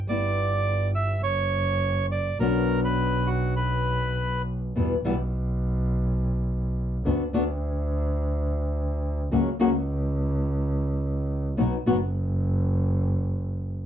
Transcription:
0.07 double bass G1, nylon-string guitar G3 B3 E4, bandoneon D5
0.95 bandoneon E5
1.23 double bass F#1, bandoneon C#5
2.12 bandoneon D5
2.39 double bass B1, nylon-string guitar B2 F#3 B3 D4 F#4, bandoneon A#4
2.84 bandoneon B4
3.27 bandoneon F#4
3.56 bandoneon B4
4.76 double bass E2, nylon-string guitar B2 E3 G3 B3 E4
5.04 double bass B1, nylon-string guitar B2 E3 G3 B3 E4
7.05 double bass D2, nylon-string guitar D3 B3 D4 F#4
7.33 double bass D2, nylon-string guitar D3 B3 D4 F#4
9.31 double bass C#2, nylon-string guitar C#3 F#3 A#3 C#4 F#4
9.59 double bass C#2, nylon-string guitar C#3 F#3 A#3 C#4 F#4
11.57 double bass B1, nylon-string guitar B2 F#3 B3 D#4 F#4
11.86 double bass F#1, nylon-string guitar B2 F#3 B3 D#4 F#4

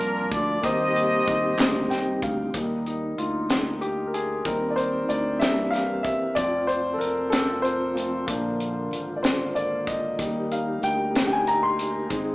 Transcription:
Already playing: grand piano A#2 A#3 D4 F4 D5, tonewheel organ F3 A#3 D4, horn section D4 F4 A#4
0.00 fingered electric bass C2, closed hi-hat
0.31 fingered electric bass D2, horn section D5, kick, closed hi-hat
0.61 fingered electric bass D#2, grand piano D#3 A#3 D#4 G4, tonewheel organ G3 G4, horn section G4 C5 D#5, kick, closed hi-hat
0.65 tonewheel organ C4 D#4, grand piano C5
0.96 closed hi-hat
1.28 fingered electric bass D#2, kick, closed hi-hat
1.58 fingered electric bass D2, snare, clap, closed hi-hat
1.90 fingered electric bass C2, grand piano G5, snare, closed hi-hat
2.22 fingered electric bass D2, grand piano F5, kick, closed hi-hat
2.54 fingered electric bass D#2, grand piano G3 A#3 D#4, french horn section A#3 D#4, tonewheel organ A#3 D#4, kick, closed hi-hat
2.86 grand piano D#4, closed hi-hat
3.18 fingered electric bass D2, grand piano F4, closed hi-hat
3.49 snare, closed hi-hat
3.81 grand piano G4, closed hi-hat
4.07 grand piano A#4
4.14 grand piano G#4, closed hi-hat
4.44 fingered electric bass D#2, grand piano G3 C4 D#4 A#4, french horn section C4 D#4, tonewheel organ C4, kick, closed hi-hat
4.70 grand piano D5
4.76 grand piano C5, closed hi-hat
5.09 fingered electric bass D2, grand piano D5, closed hi-hat
5.39 fingered electric bass C2, french horn section E3 A#3, grand piano E3 A#3 D4 E5, tonewheel organ E3 A#3 G4, snare, closed hi-hat
5.71 grand piano F5, snare, closed hi-hat
6.03 grand piano E5, kick, closed hi-hat
6.35 fingered electric bass F1, grand piano F3 C4 D5, tonewheel organ F3 F4, french horn section F3 F4, kick, closed hi-hat
6.67 grand piano C5, closed hi-hat
6.93 grand piano A4
6.98 fingered electric bass F1, grand piano A#4, closed hi-hat
7.30 grand piano A4, snare, closed hi-hat
7.62 grand piano C5, closed hi-hat
7.94 grand piano F3 A3 C4, closed hi-hat
8.26 fingered electric bass A#1, tonewheel organ D3 A#3 F4, french horn section D3 A#3, grand piano F3 A#3 D4, kick, closed hi-hat
8.60 closed hi-hat
8.91 fingered electric bass G#1, closed hi-hat
9.16 grand piano D5
9.23 grand piano C5, snare, closed hi-hat
9.55 grand piano D5, closed hi-hat
9.87 grand piano D#5, kick, closed hi-hat
10.18 fingered electric bass D#2, grand piano G3 A#3 D#4, french horn section G3 D#4, tonewheel organ D#4 G4, kick, closed hi-hat
10.51 grand piano F5, closed hi-hat
10.82 fingered electric bass D2, grand piano G5, closed hi-hat
11.15 snare, closed hi-hat
11.27 grand piano G5
11.33 grand piano G#5
11.47 grand piano A#5, closed hi-hat
11.63 grand piano C6
11.79 closed hi-hat
12.09 fingered electric bass G#1, french horn section G#3 C4, grand piano G#3 C4 D#4, tonewheel organ C4 G#4, kick, closed hi-hat

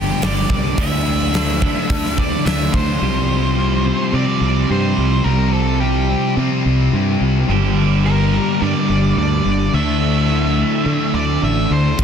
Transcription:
Already playing: distorted electric guitar G2 D3 G3, overdriven electric guitar G2 D3 G3 A#3 D4 G4, clean electric guitar G3 A#3 D4 A4, lead electric guitar G4
0.20 fingered electric bass G1, distorted electric guitar G2 D3 G3, overdriven electric guitar G3 A#3 D4 G4, clean electric guitar A#3, lead electric guitar D5, snare, open hi-hat
0.49 fingered electric bass C2, overdriven electric guitar G2, distorted electric guitar D3 G3, clean electric guitar D4, kick
0.76 fingered electric bass D2, distorted electric guitar D3 A3 D4, overdriven electric guitar D3 E3 A3 D4 E4, clean electric guitar E3, lead electric guitar E5, kick, open hi-hat
1.05 overdriven electric guitar D3, clean electric guitar A3, distorted electric guitar A3 D4
1.32 overdriven electric guitar D3 E3 A3 D4 E4, clean electric guitar E3, snare, open hi-hat
1.60 overdriven electric guitar D3 A3 D4 E4, clean electric guitar D4, kick
1.89 fingered electric bass D2, distorted electric guitar D3 A3 D4, clean electric guitar A4, kick, open hi-hat
2.05 snare
2.16 overdriven electric guitar D3 A3 D4 E4, clean electric guitar D4, lead electric guitar D5, kick
2.45 fingered electric bass D2, distorted electric guitar D3 A3 D4, overdriven electric guitar E3 A3 D4 E4, clean electric guitar A3, lead electric guitar E5, snare, open hi-hat
2.73 fingered electric bass D2, overdriven electric guitar D3, distorted electric guitar A3 D4, clean electric guitar D4, lead electric guitar C5, kick
3.01 fingered electric bass C2, overdriven electric guitar C3 F3 G3 F4 G4, distorted electric guitar C3 G3 C4, clean electric guitar F3
3.28 distorted electric guitar G3 C4, clean electric guitar C4
3.56 distorted electric guitar C3 G3 C4, clean electric guitar F4
3.84 distorted electric guitar G3 C4, clean electric guitar C4
4.12 distorted electric guitar C3 G3 C4, fingered electric bass C3, clean electric guitar F3, lead electric guitar D5
4.40 fingered electric bass C2, distorted electric guitar G3 C4, clean electric guitar C4
4.68 fingered electric bass G2, distorted electric guitar C3 G3 C4, clean electric guitar G4, lead electric guitar C5
4.96 fingered electric bass C2, distorted electric guitar G3 C4, clean electric guitar F4
5.24 fingered electric bass C2, distorted electric guitar C3 G3 C4, clean electric guitar F3, lead electric guitar A#4
5.52 distorted electric guitar G3 C4, clean electric guitar C4, lead electric guitar A4
5.80 distorted electric guitar C3 G3 C4, clean electric guitar F4, lead electric guitar G4
6.09 distorted electric guitar G3 C4, clean electric guitar C4
6.37 distorted electric guitar C3 G3 C4, fingered electric bass C3, clean electric guitar F3
6.65 fingered electric bass C2, distorted electric guitar G3 C4, clean electric guitar C4
6.93 fingered electric bass G2, distorted electric guitar C3 G3 C4, clean electric guitar G4
7.20 fingered electric bass C2, distorted electric guitar G3 C4, clean electric guitar F4
7.48 fingered electric bass G1, overdriven electric guitar G2 D3 G3 A#3 D4 G4, distorted electric guitar G2 D3 G3, clean electric guitar G3
7.77 distorted electric guitar D3 G3, clean electric guitar A#3
8.05 distorted electric guitar G2 D3 G3, clean electric guitar D4, lead electric guitar A#4
8.32 distorted electric guitar D3 G3, clean electric guitar A#3
8.60 distorted electric guitar G2 D3 G3, fingered electric bass G2, clean electric guitar G3, lead electric guitar D5
8.89 fingered electric bass G1, distorted electric guitar D3 G3, clean electric guitar A#3
9.17 fingered electric bass D2, distorted electric guitar G2 D3 G3, clean electric guitar A4, lead electric guitar D5
9.45 fingered electric bass G1, distorted electric guitar D3 G3, clean electric guitar D4
9.73 fingered electric bass D2, distorted electric guitar D3 A3 D4, overdriven electric guitar D3 A3 E4 A4, clean electric guitar A3, lead electric guitar E5
10.02 clean electric guitar A3, distorted electric guitar A3 D4
10.29 distorted electric guitar D3 A3 D4, clean electric guitar E4
10.57 clean electric guitar A3, distorted electric guitar A3 D4
10.85 distorted electric guitar D3 A3 D4, fingered electric bass D3, clean electric guitar A3
11.13 fingered electric bass D2, clean electric guitar A3, distorted electric guitar A3 D4, lead electric guitar D5
11.41 fingered electric bass A1, distorted electric guitar D3 A3 D4, clean electric guitar A4, lead electric guitar E5
11.70 fingered electric bass D2, distorted electric guitar A3 D4, clean electric guitar E4, lead electric guitar C5
11.98 fingered electric bass C2, distorted electric guitar C3 G3, overdriven electric guitar C3 F3 C4, clean electric guitar F3, kick, crash

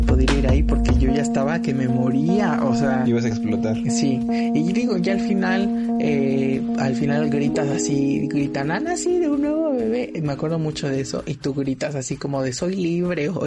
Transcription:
Already playing: tine electric piano A#3
0.09 808-style bass G#1, kick
0.29 tine electric piano A#3, snare, clap
0.49 808-style bass G#1, kick
0.69 tine electric piano A#3
0.89 808-style bass G#1, kick
1.08 tine electric piano A#3
1.89 tine electric piano A#3
2.29 tine electric piano A#3
2.69 tine electric piano A#3
3.49 tine electric piano A#3
3.88 tine electric piano A#3
4.29 tine electric piano A#3
5.08 tine electric piano A#3
5.49 tine electric piano A#3
5.89 tine electric piano A#3
6.69 tine electric piano A#3
7.09 tine electric piano A#3
7.43 tine electric piano B3
7.49 tine electric piano D#4
7.55 tine electric piano G#4

